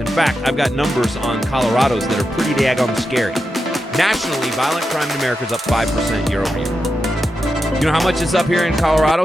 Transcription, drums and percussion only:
0.07 snare soft
0.07 closed hi-hat medium
0.27 kick medium
0.27 snare soft
0.27 closed hi-hat medium
0.46 closed hi-hat medium
0.65 kick loud
0.65 closed hi-hat medium
0.85 snare medium
0.85 closed hi-hat soft
0.90 closed hi-hat medium
1.04 kick loud
1.04 snare medium
1.04 closed hi-hat medium
1.23 closed hi-hat medium
1.43 kick medium
1.43 closed hi-hat medium
1.62 snare medium
1.62 closed hi-hat medium
1.81 kick medium
1.81 snare medium
1.81 closed hi-hat medium
2.01 closed hi-hat medium
2.11 snare medium
2.20 kick loud
2.20 closed hi-hat medium
2.40 snare medium
2.40 closed hi-hat soft
2.45 closed hi-hat medium
2.59 kick loud
2.59 snare medium
2.59 closed hi-hat medium
2.78 snare medium
2.78 closed hi-hat medium
2.98 kick medium
2.98 snare medium
2.98 closed hi-hat medium
3.17 snare medium
3.17 closed hi-hat medium
3.36 kick medium
3.36 snare medium
3.36 closed hi-hat medium
3.56 snare medium
3.56 closed hi-hat medium
3.75 kick loud
3.75 snare medium
3.75 closed hi-hat medium
3.95 snare medium
3.95 closed hi-hat soft
3.99 closed hi-hat medium
4.14 kick loud
4.14 snare loud
4.14 closed hi-hat medium
4.24 snare medium
4.33 snare medium
4.33 closed hi-hat medium
4.43 snare medium
4.52 kick loud
4.52 snare loud
4.52 closed hi-hat medium
4.62 snare medium
4.72 snare loud
4.72 closed hi-hat medium
4.82 snare medium
4.91 kick loud
4.91 snare loud
4.91 closed hi-hat medium
5.01 snare medium
5.11 snare loud
5.11 closed hi-hat medium
5.20 snare medium
5.49 closed hi-hat medium
5.54 closed hi-hat medium
5.59 closed hi-hat medium
5.64 closed hi-hat medium
5.69 kick loud
5.69 closed hi-hat medium
5.69 crash loud
5.88 closed hi-hat medium
6.07 closed hi-hat medium
6.27 kick loud
6.27 closed hi-hat medium
6.46 clap loud
6.46 closed hi-hat medium
6.65 closed hi-hat medium
6.85 closed hi-hat medium
7.04 closed hi-hat medium
7.23 kick loud
7.23 closed hi-hat medium
7.43 closed hi-hat medium
7.62 closed hi-hat medium
7.81 kick medium
7.81 closed hi-hat medium
8.01 clap loud
8.01 closed hi-hat medium
8.20 closed hi-hat medium
8.40 closed hi-hat medium
8.59 closed hi-hat medium
8.78 kick loud
8.78 closed hi-hat medium
8.98 closed hi-hat medium

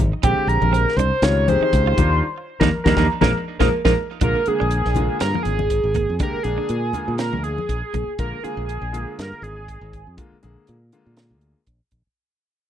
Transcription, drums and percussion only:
0.23 kick loud
0.23 closed hi-hat medium
0.49 closed hi-hat medium
0.62 high conga medium
0.74 closed hi-hat medium
0.88 snare soft
0.97 closed hi-hat medium
0.97 low conga medium
1.22 snare loud
1.22 closed hi-hat medium
1.48 closed hi-hat medium
1.48 high conga medium
1.73 kick medium
1.73 closed hi-hat medium
1.98 kick medium
1.98 closed hi-hat medium
1.98 high conga medium
1.98 low conga medium
2.61 kick medium
2.61 snare medium
2.61 high conga loud
2.86 kick medium
2.86 snare medium
2.86 high conga medium
2.97 kick medium
2.97 snare medium
2.97 high conga medium
3.21 kick medium
3.21 snare medium
3.21 high conga loud
3.60 kick medium
3.60 snare medium
3.60 high conga medium
3.85 kick medium
3.85 snare medium
3.85 high conga medium
4.21 kick loud
4.21 closed hi-hat medium
4.21 low conga medium
4.46 closed hi-hat soft
4.71 closed hi-hat medium
4.85 snare soft
4.95 closed hi-hat medium
4.95 low conga medium
5.20 snare loud
5.20 closed hi-hat medium
5.34 high conga medium
5.45 closed hi-hat medium
5.59 high conga medium
5.70 kick medium
5.70 closed hi-hat medium
5.94 kick medium
5.94 closed hi-hat soft
5.94 low conga medium
6.19 kick medium
6.19 closed hi-hat medium
6.19 low conga medium
6.44 closed hi-hat medium
6.69 closed hi-hat medium
6.93 closed hi-hat soft
6.93 low conga medium
7.18 snare medium
7.18 closed hi-hat medium
7.33 high conga medium
7.44 closed hi-hat medium
7.58 high conga medium
7.69 kick medium
7.69 closed hi-hat medium
7.94 kick medium
7.94 closed hi-hat soft
7.94 low conga medium
8.19 kick medium
8.19 closed hi-hat medium
8.44 closed hi-hat medium
8.69 closed hi-hat medium
8.94 closed hi-hat medium
9.19 snare medium
9.19 closed hi-hat medium
9.44 closed hi-hat medium
9.68 kick medium
9.68 closed hi-hat medium
9.93 kick medium
9.93 closed hi-hat soft
10.18 kick medium
10.18 closed hi-hat medium
10.43 closed hi-hat soft
10.67 closed hi-hat medium
10.92 closed hi-hat soft
11.17 snare medium
11.17 closed hi-hat medium
11.41 closed hi-hat soft
11.67 kick medium
11.67 closed hi-hat medium
11.91 kick medium
11.91 closed hi-hat soft

